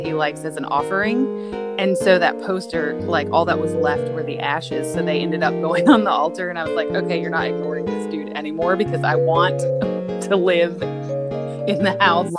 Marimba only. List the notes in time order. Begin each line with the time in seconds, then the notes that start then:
0.82 A#4
1.08 G#4
1.57 A#4
1.80 C5
2.78 A#4
3.04 G#4
3.52 A#4
3.74 B4
4.73 A#4
4.98 A4
5.48 A#4
5.69 C5
6.68 A4
6.93 G#4
7.40 A4
7.64 A#4
9.12 B4
9.35 C#5
9.59 C5
10.35 A#4
11.09 C#5
11.34 D#5
11.59 D5